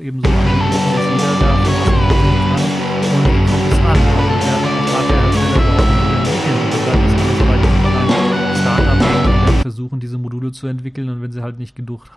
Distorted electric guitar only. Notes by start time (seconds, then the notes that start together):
0.24 G2 D3 G3
0.46 D3 G3
0.70 G2 D3 G3
1.39 D3 G3
1.63 G2 D3 G3
1.85 D3 G3
2.09 G2 D3 G3
2.31 D3 G3
2.55 G2 D3 G3
3.25 D3 G3
3.48 G2 D3 G3
3.70 D3 G3
3.93 D3 A3 D4
4.16 A3 D4
4.40 D3 A3 D4
5.09 A3 D4
5.31 D3 A3 D4
5.54 A3 D4
5.77 A2 E3 A3
6.01 E3 A3
6.24 A2 E3 A3
6.93 E3 A3
7.16 A2 E3 A3
7.40 E3 A3
7.64 G2 D3 G3
7.88 D3 G3
8.08 G2 D3 G3
8.77 D3 G3
9.00 G2 D3 G3
9.24 D3 G3
9.47 G2 D3 G3